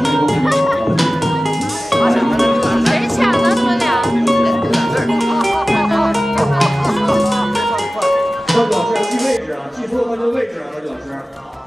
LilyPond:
<<
  \new Staff \with { instrumentName = "Clean electric guitar" } { \time 4/4 \key dis \phrygian \tempo 4 = 128 ais'8 gis'8 cis''4 b'8 ais'8 gis'4 | cis''8 ais'8 cis''4 gis'8. b'16 cis''8 b'8 | ais'8 gis'8 cis''4 ais'8. gis'16 ais'8 g'8 | gis'8 e'8 ais'4 gis'8. b'16 cis''8 b'8 |
ais'8 gis'8 cis''4 b'8 ais'8 gis'4 | }
  \new Staff \with { instrumentName = "808-style bass" } { \clef bass \time 4/4 \key dis \phrygian gis,,8 gis,,8. r8 gis,,8. gis,,8. gis,16 r8 | dis,4. dis,4 dis,8 dis,4 | r8 dis,4~ dis,16 dis,8 dis16 dis,4 r8 | cis,4. cis4 cis,8 cis,4 |
r1 | }
  \new DrumStaff \with { instrumentName = "Drums" } \drummode { \time 4/4 hh8 <hh bd>8 hh8. bd16 <hc hh sn>8 <hh bd>8 \tuplet 3/2 { hh16 hh16 hh16 hho16 r16 r16 } | <hh bd>4 hh8 <hh bd>8 <hc hh sn>8 <hh bd>8 <hh bd>32 hh32 hh32 hh32 hh8 | hh8 <hh bd>8 hh8. bd16 <hc hh sn>8 <hh bd>8 hh8 hh8 | <hh bd>4 hh8 <hh bd>8 <hc hh sn>8 <hh bd>8 <hh bd>32 hh32 hh32 hh32 hh8 |
hh8 hh8 hh4 <hc hh sn>8 hh8 \tuplet 3/2 { hh16 hh16 hh16 hho16 r16 r16 } | }
>>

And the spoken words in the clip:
一个都不能少道具。谁抢的？你们俩？有俩字儿。在在在，你始终比别唱的快。道具老师要记位置啊，记错他就位置啊，道具老师。